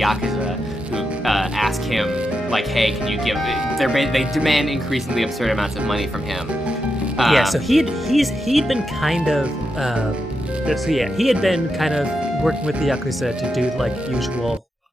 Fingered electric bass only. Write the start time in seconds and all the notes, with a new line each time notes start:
Already playing: C2
0.23 C2
0.58 D#2
1.28 A#1
1.62 A#1
1.97 F2
2.66 C2
3.01 C2
3.36 D#2
4.05 A#1
4.40 A#1
4.75 F2
5.45 C2
5.79 C2
6.14 D#2
6.84 C2
7.18 C2
7.35 E2
7.52 F2
8.22 C2
8.56 C2
8.91 D2
9.61 A1
9.96 A1
10.31 C2
11.01 G2
11.35 G2
11.70 F2
12.39 C2
12.75 C2
13.09 F2
13.79 C2
14.13 C2
14.48 D2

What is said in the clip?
yakuza who uh ask him like, hey, can you give? They're they demand increasingly absurd amounts of money from him. Uh, yeah so he'd he's he'd been kind of um so yeah he had been kind of working with the yakuza to do like usual